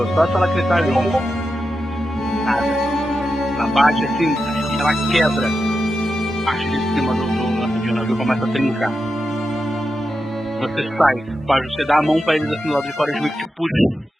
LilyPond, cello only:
\new Staff \with { instrumentName = "Cello" } { \clef bass \time 6/8 \key ges \lydian \tempo 4. = 54 ges,4. ees,4. | \key d \minor cis,2. | d,4. e,4. | f,4. bes,4. |
a,4. a,4~ a,16 r16 | d,4. a,4. | }